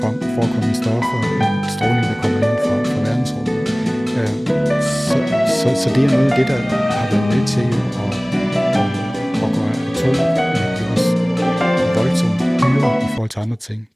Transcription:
Already playing: upright bass D2, nylon-string guitar D3 B3 E4 F#4, grand piano B4
0.01 closed hi-hat
0.20 upright bass A1, nylon-string guitar B3 E4 F#4, kick, closed hi-hat
0.41 upright bass A1, nylon-string guitar A3, kick, cross-stick, closed hi-hat
0.61 upright bass A1, nylon-string guitar B3 E4 F#4, closed hi-hat
0.82 cross-stick, closed hi-hat
1.02 grand piano B5, kick, closed hi-hat
1.22 upright bass G1, nylon-string guitar G3 B3 A4, kick, closed hi-hat
1.41 grand piano G5, closed hi-hat
1.63 cross-stick, closed hi-hat
1.81 upright bass D2, nylon-string guitar B3 F#4 A4, grand piano F#5, kick, closed hi-hat
2.03 upright bass D2, nylon-string guitar D3, kick, closed hi-hat
2.23 upright bass D2, nylon-string guitar B3 F#4 A4, cross-stick, closed hi-hat
2.42 grand piano D5, closed hi-hat
2.62 nylon-string guitar B3 F#4 A4, grand piano D5, kick, closed hi-hat
2.84 upright bass D2, nylon-string guitar D3, kick, cross-stick, closed hi-hat
3.05 closed hi-hat
3.25 closed hi-hat
3.46 upright bass A1, nylon-string guitar B3 F#4 A4, kick, closed hi-hat
3.66 upright bass A1, nylon-string guitar A2, kick, cross-stick, closed hi-hat
3.86 upright bass A1, nylon-string guitar B3 F#4 A4, closed hi-hat
4.07 cross-stick, closed hi-hat
4.26 kick, closed hi-hat
4.46 upright bass D2, nylon-string guitar D3 F#3 B3 E4, string section B3 F#4 E5, kick, closed hi-hat
4.50 grand piano B4
4.66 closed hi-hat
4.70 grand piano D5
4.86 cross-stick, closed hi-hat
5.07 upright bass A1, nylon-string guitar F#3 B3 E4, grand piano C#5, kick, closed hi-hat
5.27 upright bass A1, nylon-string guitar A2, kick, closed hi-hat
5.32 grand piano E5
5.47 upright bass E2, nylon-string guitar C#4 E4 A#4, cross-stick, closed hi-hat
5.67 upright bass F#2, string section A#3, closed hi-hat
5.88 nylon-string guitar A3 D#4 G4, kick, closed hi-hat
6.07 upright bass B1, nylon-string guitar B2, string section A3 G4 D#5, kick, cross-stick, closed hi-hat
6.13 grand piano D5
6.29 grand piano F5, closed hi-hat
6.49 closed hi-hat
6.69 upright bass G2, nylon-string guitar A3 D#4 G4, grand piano D#5, kick, closed hi-hat
6.89 upright bass G2, nylon-string guitar B2, grand piano F#5, kick, cross-stick, closed hi-hat
6.93 grand piano G5
7.11 upright bass G2, nylon-string guitar G#3 D#4 G4, closed hi-hat
7.30 upright bass F1, string section G#3, cross-stick, closed hi-hat
7.51 kick, closed hi-hat
7.71 upright bass B1, nylon-string guitar B2 G3 D4 F#4, string section G3 E4 D5, kick, closed hi-hat
7.92 closed hi-hat
8.12 cross-stick, closed hi-hat
8.32 upright bass B1, nylon-string guitar G3 D4 F#4, kick, closed hi-hat
8.52 upright bass B1, nylon-string guitar B2, grand piano E5, kick, closed hi-hat
8.73 upright bass B1, nylon-string guitar G3 D4, grand piano G5, cross-stick, closed hi-hat
8.94 closed hi-hat
9.13 nylon-string guitar C#4 G4 B4, kick, closed hi-hat
9.32 upright bass A1, nylon-string guitar A3, string section B3 G4 C#5, kick, cross-stick, closed hi-hat
9.54 closed hi-hat
9.74 closed hi-hat
9.94 upright bass E2, nylon-string guitar C#4 G4 B4, kick, closed hi-hat
10.14 upright bass E2, nylon-string guitar E3, kick, cross-stick, closed hi-hat
10.19 grand piano E5
10.35 upright bass E2, nylon-string guitar D#4 A#4 C#5, grand piano F#5, closed hi-hat
10.54 upright bass B1, string section C#4 A#4 D#5, cross-stick, closed hi-hat
10.76 kick, closed hi-hat
10.93 upright bass A#1, nylon-string guitar A#3 D4 A4 C5, string section C4 A4 D5, kick, closed hi-hat
11.16 closed hi-hat
11.37 nylon-string guitar D4 A4 C5, cross-stick, closed hi-hat
11.42 grand piano G4 G5
11.57 upright bass F2, grand piano F4 D5 F5, kick, closed hi-hat
11.61 grand piano C5
11.77 upright bass F2, nylon-string guitar F3 D4 A4 C5, kick, closed hi-hat
11.97 upright bass F2, cross-stick, closed hi-hat
12.17 closed hi-hat
12.39 nylon-string guitar B3 E4 F#4, kick, closed hi-hat
12.57 upright bass D2, nylon-string guitar D3, string section B3 F#4 E5, kick, cross-stick, closed hi-hat
12.62 grand piano C#5 C#6
12.80 grand piano B4 E5 F#5 B5, closed hi-hat
13.00 closed hi-hat

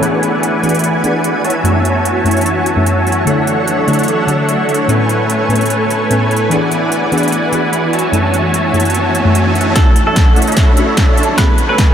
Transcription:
Already playing: ambient pad E3 B3 G#5
0.01 synth pluck E3 B3 D4 F#4 G#4, supersaw synth E4 B4 D5 F#5 G#5, closed hi-hat
0.23 closed hi-hat
0.43 closed hi-hat
0.62 synth pluck E3 B3 D4 F#4 G#4, closed hi-hat
0.69 closed hi-hat
0.75 closed hi-hat
0.79 closed hi-hat
0.84 closed hi-hat
1.03 synth pluck E3 B3 D4 F#4 G#4, closed hi-hat
1.24 closed hi-hat
1.44 ambient pad E3 F#3 A3 F#4 C#5, supersaw synth F#4 C#5 E5 G#5 A5, closed hi-hat
1.50 closed hi-hat
1.63 synth pluck F#2 A3 C#4 E4, closed hi-hat
1.85 closed hi-hat
2.05 closed hi-hat
2.24 synth pluck F#2 A3 C#4 E4, closed hi-hat
2.31 closed hi-hat
2.37 closed hi-hat
2.41 closed hi-hat
2.46 closed hi-hat
2.66 closed hi-hat
2.75 synth pluck F#2 A3 C#4 E4
2.86 closed hi-hat
3.07 closed hi-hat
3.12 closed hi-hat
3.25 synth pluck D3 A3 E4 C#5, ambient pad D3, supersaw synth D4 A4 C#5 E5 F#5, closed hi-hat
3.29 synth pluck F#4
3.47 closed hi-hat
3.68 closed hi-hat
3.87 synth pluck D3 A3 E4 F#4 C#5, closed hi-hat
3.93 closed hi-hat
3.99 closed hi-hat
4.03 closed hi-hat
4.08 closed hi-hat
4.26 synth pluck D3 A3 E4 C#5, closed hi-hat
4.30 synth pluck F#4
4.49 closed hi-hat
4.69 closed hi-hat
4.74 closed hi-hat
4.87 synth pluck A2 B3 C#4 E4 G#5, ambient pad E3 B3 G#5, supersaw synth A3 A4 B4 C#5 G#5, closed hi-hat
5.09 closed hi-hat
5.30 closed hi-hat
5.48 synth pluck A2 B3 C#4 E4, closed hi-hat
5.52 synth pluck G#5, closed hi-hat
5.61 closed hi-hat
5.66 closed hi-hat
5.70 closed hi-hat
5.90 closed hi-hat
6.10 synth pluck A2 B3 C#4 E4 G#5, closed hi-hat
6.31 closed hi-hat
6.37 closed hi-hat
6.49 synth pluck E3 B3 D4 F#4, supersaw synth E4 B4 D5 F#5 G#5, closed hi-hat, riser
6.53 synth pluck G#4
6.72 closed hi-hat
6.92 closed hi-hat
7.11 synth pluck E3 B3 D4 F#4 G#4, closed hi-hat
7.18 closed hi-hat
7.23 closed hi-hat
7.28 closed hi-hat
7.32 closed hi-hat
7.52 synth pluck E3 B3 D4 F#4 G#4, closed hi-hat
7.73 closed hi-hat
7.93 ambient pad F#3 A3 C#4 F#4, supersaw synth F#4 C#5 E5 G#5 A5, closed hi-hat
7.99 closed hi-hat
8.11 synth pluck F#2 A3 C#4 E4, closed hi-hat
8.34 closed hi-hat
8.54 closed hi-hat
8.72 synth pluck F#2 A3 C#4 E4, closed hi-hat
8.80 closed hi-hat
8.85 closed hi-hat
8.90 closed hi-hat
8.94 closed hi-hat
9.15 closed hi-hat
9.24 synth pluck F#2 A3 C#4 E4
9.35 closed hi-hat
9.55 closed hi-hat
9.61 closed hi-hat
9.74 ambient pad D3 F#3 A3 F#4 C#5, synth pluck A3 C#4 E4 F#4, supersaw synth D4 A4 C#5 E5 F#5, clean electric guitar A4, kick, snare, closed hi-hat, riser
9.96 closed hi-hat
10.07 supersaw synth D4 A4 C#5 E5 F#5, clean electric guitar A4
10.16 kick, snare, closed hi-hat
10.36 synth pluck A3 C#4 E4 F#4, closed hi-hat
10.42 closed hi-hat
10.47 supersaw synth D4 A4 C#5 E5 B5, closed hi-hat
10.52 closed hi-hat
10.57 kick, snare, closed hi-hat
10.75 synth pluck A3 C#4 E4 F#4, supersaw synth D4 A4 C#5 E5 B5, closed hi-hat
10.97 kick, snare, closed hi-hat
11.08 supersaw synth D4 A4 C#5 E5 A5
11.17 closed hi-hat
11.23 closed hi-hat
11.36 ambient pad E3 A3 B3 G#5, supersaw synth A3 A4 B4 C#5 G#5, synth pluck B3 C#4 E4, clean electric guitar B4, kick, snare, closed hi-hat
11.40 synth pluck G#4
11.58 closed hi-hat
11.69 supersaw synth A3 A4 B4 C#5 G#5, clean electric guitar B4
11.78 kick, snare, closed hi-hat

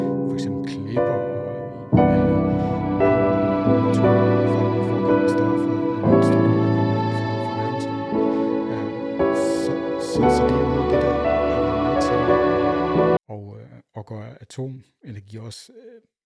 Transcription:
Already playing: grand piano G2 C#3 F3 G3 B3 F4 A4 B4 D5 E5 G5
0.97 grand piano F4 B4 D5
1.92 grand piano C2 G2 E3 B3, string section D4 E4 B4
1.97 string section G3, grand piano D4 B4 D5 F#5
3.00 grand piano G4 B4 E5
3.65 grand piano A2 G3 C4 E4 B4
4.04 grand piano F#4 B4 D5
5.08 grand piano D4 E4 B4
6.03 grand piano A2 E3 B3 C#4 C5, string section C#4 A4
6.09 grand piano G3 E4 G4 C#5
8.10 grand piano A3 C#4, string section B4
8.14 grand piano E4 A4
9.19 grand piano E4 G4 C#5
10.15 grand piano D2 D3 B3, string section E3 D4 F#4
10.21 grand piano D4 F#4 A4 B4 F#5
10.93 grand piano D5
11.25 grand piano E5
11.96 grand piano C#5
12.28 grand piano F#4 B4 D5
12.95 grand piano E3 A3 F#4 B4 D5

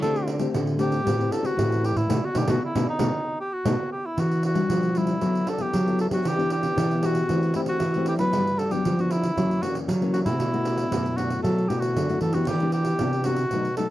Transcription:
0.02 nylon-string guitar D3 A3 C4 G4, cor anglais A4, pandeiro
0.16 pandeiro
0.28 pandeiro
0.39 nylon-string guitar A3 C4 G4, pandeiro
0.54 nylon-string guitar A2 D3, pandeiro
0.67 pandeiro
0.79 nylon-string guitar A3 C4 G4, cor anglais G4, pandeiro
0.92 pandeiro
1.05 nylon-string guitar A2 A3 C4 G4 B4, pandeiro
1.19 nylon-string guitar C4 G4 B4, pandeiro
1.32 cor anglais A4, pandeiro
1.42 nylon-string guitar C4 G4 B4, cor anglais F#4, pandeiro
1.56 nylon-string guitar A2 E3 C4 G4 B4, pandeiro
1.72 pandeiro
1.84 cor anglais G4, pandeiro
1.96 nylon-string guitar A2, cor anglais E4, pandeiro
2.09 nylon-string guitar B2 A3 B3 D#4, pandeiro
2.25 cor anglais F#4
2.35 nylon-string guitar B2 A3 B3 D#4, cor anglais G4, pandeiro
2.47 nylon-string guitar B2 A3 B3 D#4, cor anglais F#4, pandeiro
2.64 cor anglais E4
2.75 nylon-string guitar B2 A3 B3 D#4, pandeiro
2.89 cor anglais D#4
2.99 nylon-string guitar B2 A3 B3 D#4, pandeiro
3.40 cor anglais G4
3.53 cor anglais F#4
3.65 nylon-string guitar B2 A3 B3 D#4, pandeiro
3.92 cor anglais G4
4.06 cor anglais E4
4.17 nylon-string guitar E3, cor anglais F#4, pandeiro
4.31 pandeiro
4.43 cor anglais F#4, pandeiro
4.54 nylon-string guitar G3 D4 F#4, pandeiro
4.70 nylon-string guitar B2 F3, pandeiro
4.83 pandeiro
4.95 nylon-string guitar G3 D4 F#4, cor anglais E4, pandeiro
5.07 pandeiro
5.21 nylon-string guitar F#3 B3 E4 A4, pandeiro
5.35 pandeiro
5.47 cor anglais A4, pandeiro
5.58 nylon-string guitar B3 E4 A4, cor anglais G4, pandeiro
5.74 nylon-string guitar F#3, pandeiro
5.87 nylon-string guitar B3 E4 A4, pandeiro
5.99 cor anglais A4, pandeiro
6.11 nylon-string guitar F#3 B3 D4 G4, cor anglais F#4, pandeiro
6.25 nylon-string guitar E3, cor anglais G4, pandeiro
6.38 nylon-string guitar B3 D4 G4, pandeiro
6.50 cor anglais G4, pandeiro
6.63 pandeiro
6.76 nylon-string guitar B2 E3 B3 D4 G4, pandeiro
6.91 pandeiro
7.02 nylon-string guitar B3 D4 G4, cor anglais F#4, pandeiro
7.15 pandeiro
7.29 nylon-string guitar E3 A3 C4 G4, pandeiro
7.43 pandeiro
7.54 nylon-string guitar A3 C4 G4, cor anglais E4, pandeiro
7.66 cor anglais F#4, pandeiro
7.80 nylon-string guitar E3, pandeiro
7.94 nylon-string guitar A3 C4 G4, pandeiro
8.06 cor anglais G4, pandeiro
8.19 nylon-string guitar F#3 B3 D4, cor anglais B4, pandeiro
8.33 nylon-string guitar G2 G3, pandeiro
8.47 pandeiro
8.59 cor anglais A4, pandeiro
8.71 nylon-string guitar F#3 B3 D4, cor anglais G4, pandeiro
8.85 nylon-string guitar D3 F3, pandeiro
8.99 nylon-string guitar B3 D4, cor anglais F#4, pandeiro
9.11 cor anglais E4, pandeiro
9.23 pandeiro
9.36 nylon-string guitar F#2 E3 F#3 A#3 C#4, pandeiro
9.51 pandeiro
9.62 nylon-string guitar E3 A#3 C#4, cor anglais F#4, pandeiro
9.75 pandeiro
9.88 nylon-string guitar C#3 F#3, pandeiro
10.01 nylon-string guitar E3 A#3 C#4, pandeiro
10.13 cor anglais F#4, pandeiro
10.25 nylon-string guitar C3 A3 E4 F#4, cor anglais E4, pandeiro
10.40 nylon-string guitar B2, pandeiro
10.53 nylon-string guitar A3 E4 F#4, pandeiro
10.65 pandeiro
10.78 pandeiro
10.91 nylon-string guitar F#2 B2 A3 E4 F#4, pandeiro
11.06 pandeiro
11.17 nylon-string guitar A3 E4 F#4, cor anglais F#4, pandeiro
11.30 pandeiro
11.43 nylon-string guitar B2 F#3, cor anglais A4, pandeiro
11.58 pandeiro
11.68 nylon-string guitar B2 A3 E4 F#4, cor anglais G4, pandeiro
11.80 cor anglais F#4, pandeiro
11.96 nylon-string guitar F#2 D3, pandeiro
12.09 nylon-string guitar A3 E4 F#4, pandeiro
12.21 nylon-string guitar E3, cor anglais A4, pandeiro
12.33 nylon-string guitar B3 D4 G4, cor anglais F#4, pandeiro
12.47 nylon-string guitar E3, cor anglais G4, pandeiro
12.60 nylon-string guitar B3 D4 G4, pandeiro
12.72 cor anglais G4, pandeiro
12.85 pandeiro
12.99 nylon-string guitar C3 B3 D4 G4, pandeiro
13.13 pandeiro
13.24 nylon-string guitar B3 D4 G4, cor anglais F#4, pandeiro
13.36 pandeiro
13.51 nylon-string guitar B2 F#3 A3 D#4, pandeiro
13.65 pandeiro
13.77 nylon-string guitar F#3 A3 D#4, cor anglais A4, pandeiro

